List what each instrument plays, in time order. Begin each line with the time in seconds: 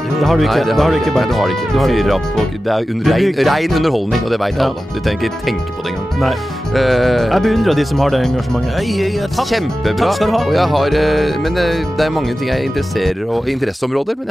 Already playing: nylon-string guitar A#2, upright bass D#3, trumpet D#4, cavaquinho G4
0.10 nylon-string guitar F#3 B3 D#4, trumpet F#4, cavaquinho G4 C#5 D#5, pandeiro
0.24 upright bass G#1, nylon-string guitar G#2, cavaquinho F#4 G#4 B4 D#5, pandeiro
0.38 cavaquinho G#4 B4 D#5, pandeiro
0.50 trumpet G#4, muted cavaquinho stroke, pandeiro
0.62 cavaquinho G#4 B4 D#5, trumpet A4, pandeiro
0.77 upright bass D#2, nylon-string guitar D#3 F#3 B3 D#4, cavaquinho F#4 G#4 B4 D#5, pandeiro
0.91 nylon-string guitar F#3 B3 D#4, cavaquinho G#4 B4 D#5, pandeiro
1.04 pandeiro
1.15 nylon-string guitar F#3 B3 D#4, cavaquinho G#4 B4 D#5, pandeiro
1.30 nylon-string guitar G#2, upright bass G#2, cavaquinho F#4 G#4 B4 D#5, trumpet B4, pandeiro
1.44 nylon-string guitar F#3 B3 D#4, cavaquinho G#4 B4 D#5, pandeiro
1.57 nylon-string guitar F#3 B3 D#4, pandeiro
1.68 upright bass G#1, trumpet G#4, cavaquinho G#4 B4 D#5, pandeiro
1.84 upright bass F1, nylon-string guitar D#3, pandeiro
1.97 nylon-string guitar F#3 B3 D#4, cavaquinho G#4 B4 D#5, pandeiro
2.09 cavaquinho F#4 G#4 B4 D#5, trumpet G#4, pandeiro
2.21 cavaquinho G#4 B4 D#5, pandeiro
2.37 upright bass F#1, nylon-string guitar F#3 A3 C#4, cavaquinho F#4 A4 C#5, trumpet F#4, pandeiro
3.04 upright bass F#1, nylon-string guitar F#3 A3 C#4, cavaquinho F#4 A4 C#5, trumpet F#4, pandeiro
3.43 upright bass B1, nylon-string guitar F#3 A3 B3, trumpet F#4, cavaquinho A4 B4 D#5, pandeiro
3.69 upright bass B1, nylon-string guitar F#3 A3 B3, trumpet F#4, cavaquinho A4 B4 D#5, pandeiro
4.10 upright bass B1, nylon-string guitar F#3 A3 B3, trumpet F#4, cavaquinho A4 B4 D#5, pandeiro
4.50 upright bass E2, nylon-string guitar E3 B3 D#4 G#4, cavaquinho E4 G#4 B4 D#5, pandeiro
4.64 cavaquinho G#4 B4 D#5, pandeiro
4.76 nylon-string guitar B3 D#4 G#4, muted cavaquinho stroke, pandeiro
4.88 upright bass B1, cavaquinho G#4 B4 D#5, pandeiro
5.03 upright bass E2, nylon-string guitar B2, cavaquinho E4 G#4 B4 D#5, trumpet E4, pandeiro
5.17 nylon-string guitar B3 D#4 G#4, cavaquinho G#4 B4 D#5, pandeiro
5.30 trumpet E4, pandeiro
5.41 upright bass B1, nylon-string guitar B3 D#4 G#4, trumpet G#4, cavaquinho G#4 B4 D#5, pandeiro
5.57 upright bass E2, nylon-string guitar E3 B3 D#4 G#4, cavaquinho E4 G#4 B4 D#5, pandeiro
5.71 cavaquinho G#4 B4 D#5, pandeiro
5.83 nylon-string guitar B3 D#4 G#4, trumpet B4, pandeiro
5.95 upright bass E2, cavaquinho G#4 B4 D#5, trumpet A4, pandeiro
6.10 upright bass E2, nylon-string guitar B2, trumpet B4, pandeiro
6.24 nylon-string guitar B3 D#4 G#4, cavaquinho G#4 B4 D#5, pandeiro
6.36 cavaquinho E4 G#4 B4 D#5, trumpet G#4, pandeiro
6.48 nylon-string guitar F#3 B3 D4, trumpet F#4, cavaquinho G#4 B4 D#5, pandeiro
6.63 upright bass G#1, nylon-string guitar G#2, cavaquinho F#4 G#4 B4 D5, trumpet G#4, pandeiro
6.77 cavaquinho G#4 B4 D5, pandeiro
6.89 trumpet F#4, muted cavaquinho stroke, pandeiro
7.01 upright bass D2, nylon-string guitar F#3 B3 D4, trumpet F#4, cavaquinho G#4 B4 D5, pandeiro
7.17 upright bass G#1, nylon-string guitar G#2, cavaquinho F#4 G#4 B4 D5, trumpet G#4, pandeiro
7.30 nylon-string guitar F#3 B3 D4, cavaquinho G#4 B4 D5, pandeiro
7.43 pandeiro
7.55 upright bass G#2, cavaquinho G#4 B4 D5, pandeiro
7.70 upright bass C#2, nylon-string guitar C#3 G#3 B3 F4, cavaquinho F4 B4 C#5 F5, pandeiro
7.84 cavaquinho B4 C#5 F5, pandeiro
7.97 pandeiro
8.09 upright bass C#2, nylon-string guitar G#3 B3 F4, cavaquinho B4 C#5 F5, pandeiro
8.24 upright bass C#2, nylon-string guitar G#2, pandeiro
8.38 nylon-string guitar G#3 B3 F4, cavaquinho B4 C#5 F5, pandeiro
8.49 cavaquinho F4 B4 C#5 F5, pandeiro
8.61 cavaquinho B4 C#5 F5, pandeiro
8.76 upright bass F#2, nylon-string guitar F#2 E3 A3 C#4, cavaquinho F#4 A4 C#5 E5, pandeiro
8.90 cavaquinho A4 C#5 E5, pandeiro
9.02 nylon-string guitar E3 A3 C#4, muted cavaquinho stroke, pandeiro
9.14 upright bass C#2, cavaquinho A4 C#5 E5, pandeiro
9.30 upright bass F#2, nylon-string guitar C#3, cavaquinho F#4 A4 C#5 E5, trumpet F#4, pandeiro
9.44 nylon-string guitar E3 A3 C#4, cavaquinho A4 C#5 E5, pandeiro
9.56 trumpet F#4, pandeiro
9.69 upright bass C#2, nylon-string guitar E3 A3 C#4, trumpet A4, cavaquinho A4 C#5 E5, pandeiro
9.83 upright bass F#2, nylon-string guitar F#2 E3 A3 C#4, cavaquinho F#4 A4 C#5 E5, pandeiro
9.98 cavaquinho A4 C#5 E5, pandeiro
10.10 nylon-string guitar E3 A3 C#4, trumpet C#5, pandeiro
10.22 upright bass F#2, cavaquinho A4 C#5 E5, trumpet B4, pandeiro
10.38 upright bass F#2, nylon-string guitar C#3, trumpet C#5, pandeiro
10.51 nylon-string guitar E3 A3 C#4, cavaquinho A4 C#5 E5, pandeiro
10.63 cavaquinho F#4 A4 C#5 E5, trumpet A4, pandeiro
10.76 nylon-string guitar F#3 A3 D#4, trumpet G#4, cavaquinho A4 C#5 E5, pandeiro
10.91 upright bass B1, nylon-string guitar B2, cavaquinho D#4 A4 B4 D#5, trumpet A4, pandeiro
11.05 cavaquinho A4 B4 D#5, pandeiro
11.17 nylon-string guitar F#3 A3 D#4, trumpet G#4, muted cavaquinho stroke, pandeiro
11.29 upright bass F#2, trumpet G#4, cavaquinho A4 B4 D#5, pandeiro
11.44 upright bass B1, nylon-string guitar F#2, cavaquinho D#4 A4 B4 D#5, trumpet A4, pandeiro
11.58 nylon-string guitar F#3 A3 D#4, cavaquinho A4 B4 D#5, pandeiro
11.71 pandeiro
11.82 upright bass F#2, nylon-string guitar F#3 A3 D#4, cavaquinho A4 B4 D#5, pandeiro
11.97 upright bass B1, nylon-string guitar B2 F#3 A3 D#4, cavaquinho D#4 A4 B4 D#5, pandeiro
12.12 cavaquinho A4 B4 D#5, pandeiro
12.24 upright bass A2, nylon-string guitar F#3 A3 D#4, pandeiro
12.36 cavaquinho A4 B4 D#5, pandeiro
12.51 nylon-string guitar F#2, upright bass G#2, pandeiro
12.65 nylon-string guitar F#3 A3 D#4, cavaquinho A4 B4 D#5, pandeiro
12.76 upright bass F#2, cavaquinho D#4 A4 B4 D#5, pandeiro
12.89 nylon-string guitar B3 D#4 G#4, cavaquinho A4 B4 D#5, pandeiro
13.04 upright bass E2, nylon-string guitar E3, cavaquinho E4 G#4 B4 D#5, pandeiro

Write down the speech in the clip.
Jo. det har du ikke. Nei, det har du ikke, Nei, du har det ikke. Du, Du fyrer ikke. opp og Det er under, rein, rein underholdning, og det veit Ja. alle. Du trenger ikke tenke på det engang. Nei. Uh, Jeg beundrer de som har det engasjementet. Ja, jeg, jeg, takk. Kjempebra. Takk skal du ha. Og jeg har uh, Men uh, det er mange ting jeg interesserer og interesseområder, men